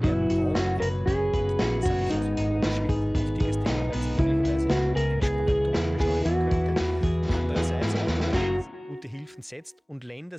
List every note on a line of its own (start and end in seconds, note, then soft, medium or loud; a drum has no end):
0.03 0.25 F#1 loud
0.03 0.43 F#2 medium
0.03 0.43 C#3 medium
0.03 2.11 F#3 medium
0.03 0.44 F#3 medium
0.03 0.44 B3 medium
0.03 0.42 C#4 medium
0.03 0.43 E4 medium
0.03 kick loud
0.03 closed hi-hat medium
0.30 0.51 F#1 medium
0.30 1.59 F#4 medium
0.30 closed hi-hat medium
0.43 1.33 F#3 soft
0.43 1.35 B3 soft
0.43 1.34 C#4 soft
0.43 0.58 D#4 medium
0.55 0.77 F#1 medium
0.55 1.06 C#4 medium
0.55 0.80 F#4 medium
0.55 snare loud
0.55 closed hi-hat medium
0.80 1.03 F#1 medium
0.80 0.87 A#4 loud
0.80 1.33 B4 medium
0.80 closed hi-hat medium
1.06 1.29 F#1 medium
1.06 1.85 C#4 medium
1.06 1.82 G#4 medium
1.06 kick medium
1.06 closed hi-hat medium
1.34 1.55 F#1 medium
1.34 1.59 C#3 medium
1.34 1.60 F#3 medium
1.34 1.61 B3 medium
1.34 1.61 C#4 medium
1.34 2.88 B4 medium
1.34 kick medium
1.34 closed hi-hat medium
1.59 1.81 A#1 medium
1.59 1.85 C#3 medium
1.59 1.86 F#3 medium
1.59 1.87 B3 medium
1.59 1.87 C#4 medium
1.59 2.17 F#4 medium
1.59 snare medium
1.59 closed hi-hat medium
1.83 2.07 F#1 medium
1.83 2.12 C#3 medium
1.83 2.17 C#4 medium
1.83 2.08 F#4 medium
1.83 kick medium
1.83 open hi-hat medium
1.87 2.12 F#3 medium
1.87 2.12 B3 medium
1.87 2.13 C#4 medium
2.10 2.33 G#1 loud
2.10 4.19 G#2 medium
2.10 2.51 G#2 medium
2.10 2.51 D#3 medium
2.10 2.51 G#3 medium
2.10 2.50 B3 medium
2.10 3.88 D#4 medium
2.10 closed hi-hat medium
2.14 2.49 D#4 medium
2.37 2.59 G#1 medium
2.37 3.65 D#4 medium
2.37 closed hi-hat medium
2.50 3.42 G#3 soft
2.50 3.43 B3 medium
2.50 3.41 D#4 medium
2.63 2.85 G#1 medium
2.63 3.14 B3 medium
2.63 snare loud
2.63 closed hi-hat medium
2.89 3.10 G#1 medium
2.89 3.40 G#4 medium
2.89 kick medium
2.89 closed hi-hat medium
3.15 3.36 G#1 medium
3.15 3.92 B3 medium
3.15 kick medium
3.15 closed hi-hat medium
3.40 3.62 G#1 medium
3.40 3.65 D#3 medium
3.40 3.66 G#3 medium
3.40 3.67 B3 medium
3.40 3.68 D#4 medium
3.40 4.95 G#4 medium
3.40 kick medium
3.40 closed hi-hat medium
3.66 3.89 B1 medium
3.66 3.91 D#3 medium
3.66 3.92 G#3 medium
3.66 3.93 B3 medium
3.66 4.24 D#4 medium
3.66 3.94 D#4 medium
3.66 snare medium
3.66 closed hi-hat medium
3.92 4.15 B1 medium
3.92 4.18 D#3 medium
3.92 4.18 G#3 medium
3.92 4.69 B3 medium
3.92 4.18 B3 medium
3.92 4.19 D#4 medium
3.92 open hi-hat medium
4.18 4.40 C#2 loud
4.18 6.25 C#3 medium
4.18 4.58 C#3 medium
4.18 4.58 G#3 medium
4.18 4.58 B3 medium
4.18 4.72 E4 medium
4.18 4.56 E4 medium
4.18 kick loud
4.18 closed hi-hat medium
4.43 4.66 C#2 medium
4.43 5.73 E4 soft
4.43 closed hi-hat medium
4.57 5.49 G#3 soft
4.57 5.49 B3 soft
4.57 5.50 E4 medium
4.69 4.92 C#2 medium
4.69 5.21 B3 medium
4.69 4.96 F#4 medium
4.69 snare loud
4.69 closed hi-hat medium
4.95 5.18 C#2 medium
4.95 5.47 G#4 medium
4.95 5.20 A#4 loud
4.95 closed hi-hat medium
5.22 5.44 C#2 medium
5.22 5.99 B3 medium
5.22 5.99 G#4 medium
5.22 kick medium
5.22 closed hi-hat medium
5.47 5.70 C#2 medium
5.47 5.73 C#3 medium
5.47 5.74 G#3 medium
5.47 5.75 B3 medium
5.47 5.75 E4 medium
5.47 7.04 G#4 medium
5.47 kick medium
5.47 closed hi-hat medium
5.73 5.96 E2 medium
5.73 5.99 C#3 medium
5.73 5.99 G#3 medium
5.73 6.01 B3 medium
5.73 6.51 E4 medium
5.73 6.01 E4 medium
5.73 snare medium
5.73 closed hi-hat medium
6.00 6.22 D#2 medium
6.00 6.26 C#3 medium
6.00 6.26 G#3 medium
6.00 6.78 B3 medium
6.00 6.26 B3 medium
6.00 6.27 E4 medium
6.00 6.25 G#4 medium
6.00 kick medium
6.00 open hi-hat medium
6.25 6.47 E2 loud
6.25 8.34 E3 medium
6.25 6.65 E3 medium
6.25 6.66 F#3 medium
6.25 6.66 B3 medium
6.25 6.65 E4 medium
6.25 8.04 F#4 medium
6.25 6.64 G#4 medium
6.25 closed hi-hat medium
6.51 6.73 E2 medium
6.51 7.81 E4 medium
6.51 kick medium
6.51 closed hi-hat medium
6.65 7.55 B3 soft
6.65 7.56 E4 soft
6.65 7.56 G#4 soft
6.76 7.00 E2 medium
6.76 7.29 B3 medium
6.76 snare loud
6.76 closed hi-hat medium
7.03 7.25 E2 medium
7.03 7.55 G#4 medium
7.03 kick medium
7.03 closed hi-hat medium
7.29 7.51 E2 medium
7.29 8.07 B3 medium
7.29 kick medium
7.29 snare medium
7.55 7.78 E2 medium
7.55 7.80 F#3 medium
7.55 7.81 B3 medium
7.55 7.82 E4 medium
7.55 8.35 G#4 medium
7.55 7.82 G#4 medium
7.55 snare medium
7.82 8.04 G#2 medium
7.82 8.07 F#3 medium
7.82 8.08 B3 medium
7.82 8.35 E4 medium
7.82 8.09 E4 medium
7.82 8.09 G#4 medium
7.82 snare medium
7.94 snare medium
8.07 8.29 E2 medium
8.07 8.34 F#3 medium
8.07 8.34 B3 medium
8.07 8.35 B3 medium
8.07 8.35 E4 medium
8.07 8.36 G#4 medium
8.07 snare medium
8.20 snare medium
8.33 8.58 F#1 medium
8.33 8.55 F#2 medium
8.33 8.55 C#3 medium
8.33 8.55 F#3 medium
8.33 8.56 A#3 medium
8.33 8.55 C#4 medium
8.33 8.56 C#4 medium
8.33 8.59 F#4 medium
8.33 8.56 F#4 medium
8.33 8.56 A#4 medium
8.33 kick medium
8.33 snare medium
8.33 crash medium